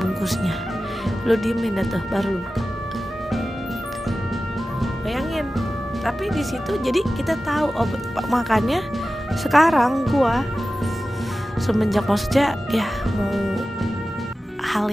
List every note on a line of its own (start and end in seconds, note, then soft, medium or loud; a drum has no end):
0.00 14.33 A#2 medium
0.04 0.33 D#5 medium
0.04 0.08 F5 medium
0.19 snare soft
0.31 0.67 F5 loud
0.31 concert bass drum medium
0.31 snare medium
0.57 snare soft
0.67 0.80 D#5 loud
0.67 0.70 G5 loud
0.67 snare medium
0.80 0.96 D5 medium
0.80 0.84 F5 medium
0.94 0.99 F5 medium
0.94 snare soft
0.99 1.09 C5 medium
1.06 2.46 A#4 medium
1.06 concert bass drum medium
1.06 snare loud
1.32 snare medium
1.57 snare medium
1.82 concert bass drum medium
1.82 snare medium
2.07 snare soft
2.19 snare medium
2.46 2.59 D#5 medium
2.46 2.50 F5 medium
2.56 3.10 D5 loud
2.56 concert bass drum medium
2.56 snare loud
2.94 snare medium
3.10 3.31 D#5 medium
3.19 snare soft
3.31 3.35 G5 loud
3.31 concert bass drum medium
3.31 snare loud
3.35 3.84 F5 loud
3.57 snare soft
3.69 snare medium
3.84 4.05 D5 medium
3.94 snare soft
4.05 4.59 A#4 loud
4.05 4.09 F5 loud
4.05 concert bass drum medium
4.05 snare loud
4.31 snare medium
4.56 4.70 C5 medium
4.56 snare medium
4.70 4.83 C5 medium
4.70 4.73 D5 medium
4.81 5.19 A#4 medium
4.81 concert bass drum medium
4.81 snare loud
5.07 snare soft
5.19 5.23 C5 medium
5.19 snare medium
5.23 5.32 A#4 medium
5.32 5.55 G#4 medium
5.55 6.09 D5 medium
5.55 5.58 F5 medium
5.55 concert bass drum medium
5.55 snare loud
5.93 snare medium
6.09 6.29 D#5 medium
6.19 snare soft
6.29 6.55 F5 medium
6.29 6.33 G5 medium
6.29 concert bass drum medium
6.29 snare medium
6.55 6.83 D5 medium
6.55 6.58 G5 medium
6.55 snare soft
6.68 snare medium
6.83 6.96 C5 medium
6.93 7.00 D5 medium
6.93 snare soft
7.00 7.08 C5 medium
7.05 8.49 A#4 medium
7.05 concert bass drum medium
7.05 snare medium
7.31 snare medium
7.56 snare medium
7.81 concert bass drum medium
7.81 snare medium
8.06 snare soft
8.19 snare medium
8.44 snare soft
8.49 8.56 D#5 medium
8.56 9.03 D5 loud
8.56 concert bass drum medium
8.56 snare loud
8.93 snare medium
9.03 9.28 D#5 loud
9.03 9.07 F5 loud
9.18 snare soft
9.28 9.53 F5 loud
9.28 9.32 G5 loud
9.28 concert bass drum medium
9.28 snare loud
9.53 9.82 D#5 medium
9.53 9.57 G5 medium
9.53 snare soft
9.68 snare medium
9.82 10.08 D5 loud
9.94 snare soft
10.06 10.54 A#4 loud
10.06 concert bass drum medium
10.06 snare loud
10.32 snare medium
10.54 10.81 C5 medium
10.54 10.57 D5 medium
10.54 snare medium
10.81 11.02 A#4 loud
10.81 concert bass drum medium
10.81 snare loud
11.02 11.06 C5 medium
11.06 11.27 A#4 medium
11.06 snare soft
11.20 snare medium
11.27 11.56 G#4 medium
11.27 11.31 C5 medium
11.56 11.94 A#4 medium
11.56 concert bass drum medium
11.56 snare loud
11.94 12.02 D5 loud
11.94 snare medium
12.02 12.06 F5 medium
12.06 12.31 D#5 medium
12.19 snare soft
12.31 12.67 F5 loud
12.31 concert bass drum medium
12.31 snare loud
12.56 snare soft
12.67 12.76 D#5 loud
12.67 snare medium
12.76 12.80 F5 loud
12.80 13.02 D5 loud
12.94 snare soft
13.02 14.33 A#4 medium
13.02 13.06 F5 medium
13.02 concert bass drum medium
13.02 snare loud
13.31 snare medium
13.56 snare medium
13.81 concert bass drum medium
13.81 snare loud
14.06 snare soft
14.18 snare medium